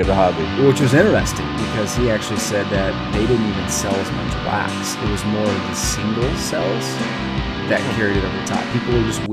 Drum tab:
HH |o-o-o-o-|o-o-o-o-|o-o-o-o-|
SD |--o---o-|--o---o-|--o---o-|
BD |o--o-o-o|o--o-o-o|o--o-o-o|